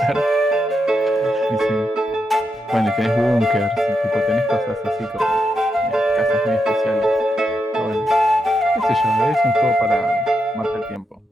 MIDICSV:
0, 0, Header, 1, 3, 480
1, 0, Start_track
1, 0, Tempo, 722892
1, 575, Time_signature, 2, 2, 24, 8
1, 7277, End_track
2, 0, Start_track
2, 0, Title_t, "Quena"
2, 0, Program_c, 0, 77
2, 0, Note_on_c, 0, 77, 71
2, 93, Note_off_c, 0, 77, 0
2, 103, Note_on_c, 0, 74, 98
2, 434, Note_off_c, 0, 74, 0
2, 467, Note_on_c, 0, 73, 69
2, 1275, Note_off_c, 0, 73, 0
2, 1531, Note_on_c, 0, 81, 116
2, 1585, Note_off_c, 0, 81, 0
2, 1790, Note_on_c, 0, 79, 85
2, 1908, Note_on_c, 0, 77, 81
2, 1917, Note_off_c, 0, 79, 0
2, 2022, Note_off_c, 0, 77, 0
2, 2029, Note_on_c, 0, 74, 86
2, 2246, Note_off_c, 0, 74, 0
2, 2264, Note_on_c, 0, 77, 91
2, 2372, Note_off_c, 0, 77, 0
2, 2386, Note_on_c, 0, 77, 72
2, 2493, Note_off_c, 0, 77, 0
2, 2510, Note_on_c, 0, 74, 82
2, 3196, Note_off_c, 0, 74, 0
2, 3444, Note_on_c, 0, 84, 86
2, 3468, Note_on_c, 0, 81, 94
2, 3475, Note_off_c, 0, 84, 0
2, 3673, Note_off_c, 0, 81, 0
2, 3689, Note_on_c, 0, 79, 78
2, 3800, Note_off_c, 0, 79, 0
2, 3804, Note_on_c, 0, 77, 70
2, 3916, Note_off_c, 0, 77, 0
2, 3920, Note_on_c, 0, 74, 88
2, 4292, Note_on_c, 0, 73, 74
2, 4302, Note_off_c, 0, 74, 0
2, 5133, Note_off_c, 0, 73, 0
2, 5362, Note_on_c, 0, 81, 110
2, 5591, Note_off_c, 0, 81, 0
2, 5604, Note_on_c, 0, 79, 91
2, 5720, Note_on_c, 0, 77, 77
2, 5730, Note_off_c, 0, 79, 0
2, 5833, Note_off_c, 0, 77, 0
2, 5837, Note_on_c, 0, 84, 98
2, 5860, Note_on_c, 0, 81, 106
2, 5867, Note_off_c, 0, 84, 0
2, 6201, Note_on_c, 0, 77, 78
2, 6211, Note_off_c, 0, 81, 0
2, 7048, Note_off_c, 0, 77, 0
2, 7277, End_track
3, 0, Start_track
3, 0, Title_t, "Charango"
3, 0, Program_c, 1, 24
3, 0, Note_on_c, 1, 72, 39
3, 0, Note_on_c, 1, 77, 53
3, 91, Note_off_c, 1, 72, 0
3, 94, Note_off_c, 1, 77, 0
3, 97, Note_on_c, 1, 69, 73
3, 99, Note_on_c, 1, 72, 72
3, 101, Note_on_c, 1, 77, 77
3, 332, Note_off_c, 1, 69, 0
3, 333, Note_off_c, 1, 72, 0
3, 338, Note_off_c, 1, 77, 0
3, 340, Note_on_c, 1, 69, 62
3, 341, Note_on_c, 1, 72, 57
3, 347, Note_on_c, 1, 77, 66
3, 448, Note_off_c, 1, 77, 0
3, 453, Note_off_c, 1, 72, 0
3, 456, Note_on_c, 1, 77, 45
3, 457, Note_off_c, 1, 69, 0
3, 465, Note_on_c, 1, 72, 39
3, 575, Note_off_c, 1, 77, 0
3, 577, Note_off_c, 1, 72, 0
3, 579, Note_on_c, 1, 73, 69
3, 582, Note_on_c, 1, 76, 69
3, 584, Note_on_c, 1, 64, 79
3, 586, Note_on_c, 1, 69, 78
3, 586, Note_on_c, 1, 81, 71
3, 815, Note_off_c, 1, 76, 0
3, 817, Note_off_c, 1, 64, 0
3, 817, Note_off_c, 1, 73, 0
3, 819, Note_off_c, 1, 69, 0
3, 821, Note_off_c, 1, 81, 0
3, 823, Note_on_c, 1, 76, 50
3, 825, Note_on_c, 1, 64, 49
3, 827, Note_on_c, 1, 69, 63
3, 834, Note_on_c, 1, 81, 60
3, 937, Note_off_c, 1, 81, 0
3, 939, Note_off_c, 1, 76, 0
3, 940, Note_off_c, 1, 64, 0
3, 941, Note_off_c, 1, 69, 0
3, 945, Note_on_c, 1, 81, 54
3, 949, Note_on_c, 1, 69, 44
3, 950, Note_on_c, 1, 64, 41
3, 1056, Note_off_c, 1, 64, 0
3, 1056, Note_off_c, 1, 69, 0
3, 1056, Note_on_c, 1, 73, 81
3, 1059, Note_off_c, 1, 81, 0
3, 1062, Note_on_c, 1, 76, 72
3, 1064, Note_on_c, 1, 64, 78
3, 1064, Note_on_c, 1, 69, 81
3, 1067, Note_on_c, 1, 81, 96
3, 1292, Note_off_c, 1, 76, 0
3, 1294, Note_off_c, 1, 64, 0
3, 1296, Note_off_c, 1, 73, 0
3, 1297, Note_off_c, 1, 69, 0
3, 1300, Note_on_c, 1, 76, 64
3, 1301, Note_off_c, 1, 81, 0
3, 1302, Note_on_c, 1, 64, 73
3, 1305, Note_on_c, 1, 69, 72
3, 1308, Note_on_c, 1, 81, 76
3, 1411, Note_off_c, 1, 81, 0
3, 1416, Note_off_c, 1, 69, 0
3, 1417, Note_off_c, 1, 76, 0
3, 1419, Note_off_c, 1, 64, 0
3, 1419, Note_on_c, 1, 81, 47
3, 1424, Note_on_c, 1, 69, 41
3, 1428, Note_on_c, 1, 64, 38
3, 1533, Note_off_c, 1, 69, 0
3, 1537, Note_off_c, 1, 81, 0
3, 1538, Note_off_c, 1, 64, 0
3, 1540, Note_on_c, 1, 69, 76
3, 1545, Note_on_c, 1, 74, 80
3, 1547, Note_on_c, 1, 77, 81
3, 1770, Note_off_c, 1, 69, 0
3, 1776, Note_off_c, 1, 74, 0
3, 1778, Note_on_c, 1, 69, 50
3, 1779, Note_off_c, 1, 77, 0
3, 1784, Note_on_c, 1, 74, 55
3, 1787, Note_on_c, 1, 77, 62
3, 1891, Note_off_c, 1, 77, 0
3, 1897, Note_off_c, 1, 69, 0
3, 1897, Note_off_c, 1, 74, 0
3, 1899, Note_on_c, 1, 77, 48
3, 1905, Note_on_c, 1, 74, 43
3, 2011, Note_off_c, 1, 74, 0
3, 2014, Note_off_c, 1, 77, 0
3, 2015, Note_on_c, 1, 69, 69
3, 2019, Note_on_c, 1, 74, 67
3, 2022, Note_on_c, 1, 77, 79
3, 2251, Note_off_c, 1, 69, 0
3, 2253, Note_off_c, 1, 74, 0
3, 2258, Note_off_c, 1, 77, 0
3, 2259, Note_on_c, 1, 69, 57
3, 2261, Note_on_c, 1, 74, 60
3, 2266, Note_on_c, 1, 77, 64
3, 2368, Note_off_c, 1, 77, 0
3, 2373, Note_off_c, 1, 74, 0
3, 2376, Note_on_c, 1, 77, 44
3, 2377, Note_off_c, 1, 69, 0
3, 2384, Note_on_c, 1, 74, 37
3, 2492, Note_off_c, 1, 74, 0
3, 2496, Note_off_c, 1, 77, 0
3, 2499, Note_on_c, 1, 69, 65
3, 2500, Note_on_c, 1, 74, 77
3, 2502, Note_on_c, 1, 77, 84
3, 2727, Note_off_c, 1, 69, 0
3, 2733, Note_off_c, 1, 74, 0
3, 2735, Note_off_c, 1, 77, 0
3, 2735, Note_on_c, 1, 69, 58
3, 2741, Note_on_c, 1, 74, 51
3, 2743, Note_on_c, 1, 77, 52
3, 2852, Note_off_c, 1, 77, 0
3, 2855, Note_off_c, 1, 69, 0
3, 2858, Note_off_c, 1, 74, 0
3, 2860, Note_on_c, 1, 77, 53
3, 2865, Note_on_c, 1, 74, 36
3, 2978, Note_off_c, 1, 77, 0
3, 2979, Note_off_c, 1, 74, 0
3, 2979, Note_on_c, 1, 69, 69
3, 2987, Note_on_c, 1, 74, 67
3, 2987, Note_on_c, 1, 77, 84
3, 3209, Note_off_c, 1, 69, 0
3, 3214, Note_off_c, 1, 74, 0
3, 3217, Note_off_c, 1, 77, 0
3, 3217, Note_on_c, 1, 69, 63
3, 3222, Note_on_c, 1, 74, 70
3, 3225, Note_on_c, 1, 77, 69
3, 3327, Note_off_c, 1, 77, 0
3, 3335, Note_on_c, 1, 77, 53
3, 3336, Note_off_c, 1, 69, 0
3, 3336, Note_off_c, 1, 74, 0
3, 3344, Note_on_c, 1, 74, 42
3, 3448, Note_off_c, 1, 74, 0
3, 3449, Note_off_c, 1, 77, 0
3, 3451, Note_on_c, 1, 69, 69
3, 3454, Note_on_c, 1, 72, 74
3, 3457, Note_on_c, 1, 77, 74
3, 3683, Note_off_c, 1, 69, 0
3, 3686, Note_off_c, 1, 72, 0
3, 3691, Note_on_c, 1, 69, 49
3, 3694, Note_off_c, 1, 77, 0
3, 3694, Note_on_c, 1, 72, 56
3, 3702, Note_on_c, 1, 77, 67
3, 3806, Note_off_c, 1, 77, 0
3, 3811, Note_off_c, 1, 72, 0
3, 3814, Note_off_c, 1, 69, 0
3, 3814, Note_on_c, 1, 77, 51
3, 3825, Note_on_c, 1, 72, 42
3, 3931, Note_off_c, 1, 72, 0
3, 3935, Note_off_c, 1, 77, 0
3, 3936, Note_on_c, 1, 69, 64
3, 3939, Note_on_c, 1, 72, 72
3, 3944, Note_on_c, 1, 77, 72
3, 4166, Note_off_c, 1, 69, 0
3, 4174, Note_on_c, 1, 69, 55
3, 4175, Note_off_c, 1, 72, 0
3, 4176, Note_off_c, 1, 77, 0
3, 4183, Note_on_c, 1, 72, 66
3, 4184, Note_on_c, 1, 77, 60
3, 4290, Note_off_c, 1, 77, 0
3, 4295, Note_off_c, 1, 69, 0
3, 4295, Note_off_c, 1, 72, 0
3, 4297, Note_on_c, 1, 77, 42
3, 4305, Note_on_c, 1, 72, 40
3, 4416, Note_off_c, 1, 72, 0
3, 4417, Note_off_c, 1, 77, 0
3, 4419, Note_on_c, 1, 73, 70
3, 4421, Note_on_c, 1, 76, 74
3, 4422, Note_on_c, 1, 64, 68
3, 4425, Note_on_c, 1, 81, 73
3, 4428, Note_on_c, 1, 69, 85
3, 4652, Note_off_c, 1, 76, 0
3, 4656, Note_off_c, 1, 64, 0
3, 4657, Note_off_c, 1, 73, 0
3, 4660, Note_off_c, 1, 69, 0
3, 4660, Note_on_c, 1, 76, 59
3, 4661, Note_off_c, 1, 81, 0
3, 4664, Note_on_c, 1, 64, 53
3, 4668, Note_on_c, 1, 69, 56
3, 4669, Note_on_c, 1, 81, 58
3, 4771, Note_off_c, 1, 81, 0
3, 4775, Note_off_c, 1, 69, 0
3, 4778, Note_off_c, 1, 76, 0
3, 4779, Note_on_c, 1, 81, 49
3, 4780, Note_off_c, 1, 64, 0
3, 4783, Note_on_c, 1, 69, 51
3, 4790, Note_on_c, 1, 64, 36
3, 4889, Note_off_c, 1, 64, 0
3, 4895, Note_off_c, 1, 69, 0
3, 4895, Note_off_c, 1, 81, 0
3, 4897, Note_on_c, 1, 64, 83
3, 4897, Note_on_c, 1, 73, 86
3, 4900, Note_on_c, 1, 76, 85
3, 4903, Note_on_c, 1, 69, 100
3, 4903, Note_on_c, 1, 81, 95
3, 5130, Note_off_c, 1, 76, 0
3, 5132, Note_off_c, 1, 64, 0
3, 5135, Note_off_c, 1, 69, 0
3, 5135, Note_off_c, 1, 81, 0
3, 5136, Note_off_c, 1, 73, 0
3, 5138, Note_on_c, 1, 76, 61
3, 5140, Note_on_c, 1, 64, 72
3, 5143, Note_on_c, 1, 69, 76
3, 5143, Note_on_c, 1, 81, 78
3, 5255, Note_off_c, 1, 81, 0
3, 5256, Note_off_c, 1, 76, 0
3, 5257, Note_off_c, 1, 64, 0
3, 5259, Note_off_c, 1, 69, 0
3, 5263, Note_on_c, 1, 81, 46
3, 5268, Note_on_c, 1, 69, 46
3, 5271, Note_on_c, 1, 64, 38
3, 5370, Note_off_c, 1, 69, 0
3, 5376, Note_off_c, 1, 64, 0
3, 5378, Note_on_c, 1, 69, 70
3, 5379, Note_off_c, 1, 81, 0
3, 5380, Note_on_c, 1, 74, 79
3, 5384, Note_on_c, 1, 77, 94
3, 5604, Note_off_c, 1, 69, 0
3, 5609, Note_off_c, 1, 74, 0
3, 5612, Note_on_c, 1, 69, 58
3, 5613, Note_off_c, 1, 77, 0
3, 5617, Note_on_c, 1, 74, 65
3, 5621, Note_on_c, 1, 77, 63
3, 5733, Note_off_c, 1, 77, 0
3, 5734, Note_off_c, 1, 69, 0
3, 5736, Note_off_c, 1, 74, 0
3, 5740, Note_on_c, 1, 77, 54
3, 5750, Note_on_c, 1, 74, 44
3, 5854, Note_off_c, 1, 74, 0
3, 5856, Note_off_c, 1, 77, 0
3, 5858, Note_on_c, 1, 69, 71
3, 5862, Note_on_c, 1, 74, 73
3, 5864, Note_on_c, 1, 77, 80
3, 6093, Note_off_c, 1, 69, 0
3, 6098, Note_off_c, 1, 74, 0
3, 6100, Note_off_c, 1, 77, 0
3, 6101, Note_on_c, 1, 69, 54
3, 6106, Note_on_c, 1, 74, 53
3, 6111, Note_on_c, 1, 77, 65
3, 6209, Note_off_c, 1, 77, 0
3, 6217, Note_on_c, 1, 77, 53
3, 6218, Note_off_c, 1, 69, 0
3, 6220, Note_off_c, 1, 74, 0
3, 6227, Note_on_c, 1, 74, 35
3, 6332, Note_off_c, 1, 74, 0
3, 6334, Note_off_c, 1, 77, 0
3, 6338, Note_on_c, 1, 69, 70
3, 6340, Note_on_c, 1, 74, 81
3, 6342, Note_on_c, 1, 77, 75
3, 6565, Note_off_c, 1, 69, 0
3, 6572, Note_off_c, 1, 74, 0
3, 6573, Note_on_c, 1, 69, 55
3, 6577, Note_off_c, 1, 77, 0
3, 6580, Note_on_c, 1, 74, 62
3, 6585, Note_on_c, 1, 77, 53
3, 6685, Note_off_c, 1, 77, 0
3, 6693, Note_on_c, 1, 77, 47
3, 6694, Note_off_c, 1, 69, 0
3, 6694, Note_off_c, 1, 74, 0
3, 6702, Note_on_c, 1, 74, 40
3, 6809, Note_off_c, 1, 74, 0
3, 6812, Note_off_c, 1, 77, 0
3, 6813, Note_on_c, 1, 69, 75
3, 6817, Note_on_c, 1, 74, 89
3, 6820, Note_on_c, 1, 77, 92
3, 7052, Note_off_c, 1, 69, 0
3, 7056, Note_off_c, 1, 74, 0
3, 7057, Note_off_c, 1, 77, 0
3, 7060, Note_on_c, 1, 69, 58
3, 7067, Note_on_c, 1, 74, 60
3, 7070, Note_on_c, 1, 77, 64
3, 7175, Note_off_c, 1, 77, 0
3, 7177, Note_off_c, 1, 69, 0
3, 7180, Note_off_c, 1, 74, 0
3, 7182, Note_on_c, 1, 77, 48
3, 7188, Note_on_c, 1, 74, 37
3, 7277, Note_off_c, 1, 74, 0
3, 7277, Note_off_c, 1, 77, 0
3, 7277, End_track
0, 0, End_of_file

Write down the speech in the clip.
Claro. Y sí. Bueno, y tenés bunkers, tipo, tenés cosas así como eh, casas medio especiales. Está bueno. Qué sé yo, es un juego para matar el tiempo.